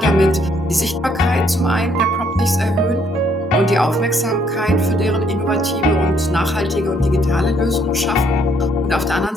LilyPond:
<<
  \new Staff \with { instrumentName = "Grand piano" } { \time 12/8 \key ees \dorian \tempo 4. = 52 <bes'' des'''>4. r4 <c''' des'''>8 aes''8 ees''8 des''8 ees''8 bes'8 aes'8 | ees'8 aes'8 des'8 ees'2. r4. | }
  \new Staff \with { instrumentName = "Grand piano" } { \clef bass \time 12/8 \key ees \dorian <f ges des'>4. r8 <f bes des'>8 r2. r8 | <f ges des'>4. r1 r8 | }
  \new Staff \with { instrumentName = "Clean electric guitar" } { \time 12/8 \key ees \dorian <ees bes des' ges'>8 r4 <ees bes des' ges'>8 r2 r8 <ees bes des' ges'>8 r4 | r4. <ees bes des' ges'>8 r2 r8 <ees bes des' ges'>8 r4 | }
  \new Staff \with { instrumentName = "Tonewheel organ" } { \time 12/8 \key ees \dorian <ees bes des' f'>1. | <ees bes des' f'>1. | }
  \new Staff \with { instrumentName = "Fingered electric bass" } { \clef bass \time 12/8 \key ees \dorian ees,4. f,4. ges,4. bes,4. | ges,4. ees,4. des,4. c,4. | }
>>